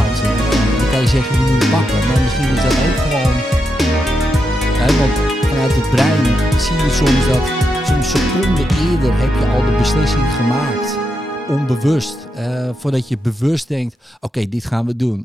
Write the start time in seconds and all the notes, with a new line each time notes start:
Already playing: G#1 G#3 B3 D#4 A#4 D#5
0.00 D#6
0.25 G#1 B3, closed hi-hat
0.38 G#1 G#3 C#5 C#6, closed hi-hat
0.52 G#1 D#4, snare, closed hi-hat
0.66 G#3
0.79 G#1 B4 B5, closed hi-hat
0.93 G#4, closed hi-hat
1.06 G#1 G#3 A#4 A#5, kick, closed hi-hat
1.20 B3
1.34 G#1 G#3, kick, closed hi-hat
1.48 closed hi-hat
1.61 G#2 D#4, snare, closed hi-hat
1.75 G#3
1.88 G#1 G#4 C#5 C#6, closed hi-hat
2.02 G#3 B4 B5, closed hi-hat
2.15 D#1 G3 C#4 D#4 G5 G6, kick, closed hi-hat
2.43 D#1 C#4, closed hi-hat
2.57 D#1 G3 E5 E6, closed hi-hat
2.70 D#1 D#4, snare, closed hi-hat
2.84 G3
2.98 D#1 D#5 D#6, kick, closed hi-hat
3.11 G4, closed hi-hat
3.25 D#1 G3 C#5 C#6, kick, closed hi-hat
3.39 C#4
3.52 D#1 G3, kick, closed hi-hat
3.66 closed hi-hat
3.79 D#2 D#4 D#5, snare, closed hi-hat
3.93 G3
4.07 D#1 G4, closed hi-hat
4.20 G3, closed hi-hat
4.34 G#1 G#3 B3 G#4 B4 B5, kick, closed hi-hat
4.61 G#1 B3, closed hi-hat
4.75 G#1 G#3, closed hi-hat
4.89 G#1 D#4 G#4 G#5, snare, closed hi-hat
5.02 G#3
5.16 G#1, closed hi-hat
5.29 G#4, closed hi-hat
5.43 G#1 G#3 A#4 A#5, kick, closed hi-hat
5.57 B3
5.70 G#1 G#3, kick, closed hi-hat
5.84 closed hi-hat
5.97 G#2 D#4 D#5, snare, closed hi-hat
6.11 G#3
6.25 G#1 G#4, closed hi-hat
6.38 G#3, closed hi-hat
6.52 E1 E3 F#3 F#4 B4 B5, kick, closed hi-hat
6.66 closed hi-hat
6.79 E1 E4, closed hi-hat
6.93 E1 F#3, closed hi-hat
7.07 E1 F#4 G#4 G#5, snare, closed hi-hat
7.20 F#3
7.34 E1 F#4 F#5, kick, closed hi-hat
7.47 B4, closed hi-hat
7.61 E1 F#3, kick, closed hi-hat
7.75 E4, closed hi-hat
7.88 E1 F#3, kick, closed hi-hat
8.02 closed hi-hat
8.15 E1 F#4, snare, closed hi-hat
8.29 F#3, closed hi-hat
8.43 E1 B4, closed hi-hat
8.56 F#3, closed hi-hat
8.70 G#1 G#3 A#3 B3 D#4 G#4 A#4 G#5, kick, snare